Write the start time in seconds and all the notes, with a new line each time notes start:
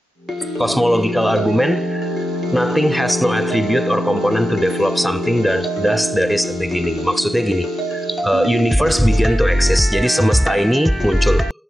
0.14 F3 C4 G4 A4
0.29 F4
0.41 D#4
0.55 A4
0.95 F4
1.09 F4
1.21 A4
1.36 D#5
1.48 D#4
2.02 A4
2.16 F4
2.43 F4
2.56 D#4
2.70 A4
3.10 F4
3.24 F4
3.36 A4
3.51 D#5
3.63 D#4
4.17 A4
4.31 F4
4.57 F4
4.70 D#4
4.84 A4
5.23 F4
5.37 F4
5.50 A4
5.64 D#5
5.76 D#4
6.30 A4
6.44 F4
6.71 F4
6.84 D#4
6.98 A4
7.37 F4
7.52 F4
7.64 A4
7.79 D#5
7.91 A4
8.18 F5
8.33 C4
8.45 D#4
8.59 D#4
8.71 F1 F3 C4 G4 A5, kick, open hi-hat, shaker
8.86 F4, open hi-hat, shaker
8.98 F1 D#4, mid tom
9.12 A4, open hi-hat, shaker
9.25 A4, kick, snare, open hi-hat, shaker
9.39 A#4, open hi-hat, shaker
9.52 F4
9.66 F4, shaker
9.78 A4, kick, open hi-hat, shaker
9.93 D#5, open hi-hat, shaker
10.05 D#4 G4
10.20 mid tom, open hi-hat, shaker
10.32 C2 A4, kick, open hi-hat, shaker
10.47 snare, open hi-hat, shaker
10.59 A4
10.73 F4, open hi-hat, shaker
10.85 F1 G4, kick, open hi-hat, shaker
11.00 F4, open hi-hat, shaker
11.12 F1 D#4 F4
11.27 A4, open hi-hat, shaker
11.38 G4, kick, snare, open hi-hat, shaker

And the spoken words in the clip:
Cosmological argument nothing has no attribute or component to develop something that thus there is a beginning. Maksudnya gini, uh, universe began to exist. Jadi semesta ini muncul